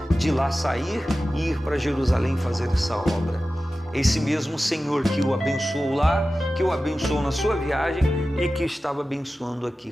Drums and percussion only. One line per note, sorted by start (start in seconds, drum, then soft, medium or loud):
0.11 kick medium
0.11 closed hi-hat medium
0.77 closed hi-hat soft
1.09 snare medium
1.09 closed hi-hat medium
1.75 closed hi-hat soft
2.08 kick medium
2.08 closed hi-hat medium
2.73 kick medium
2.73 snare soft
2.73 closed hi-hat medium
3.06 snare medium
3.06 closed hi-hat medium
3.72 closed hi-hat medium
4.05 kick medium
4.05 closed hi-hat medium
4.71 closed hi-hat soft
5.04 snare medium
5.04 closed hi-hat medium
5.70 closed hi-hat soft
6.02 kick medium
6.02 closed hi-hat medium
6.70 snare soft
6.70 closed hi-hat medium
7.03 snare medium
7.03 closed hi-hat medium
7.68 closed hi-hat soft
8.01 kick medium
8.01 closed hi-hat medium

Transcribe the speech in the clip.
de lá sair e ir para Jerusalém fazer essa obra. Esse mesmo Senhor que o abençoou lá, que o abençoou na sua viagem e que estava abençoando aqui.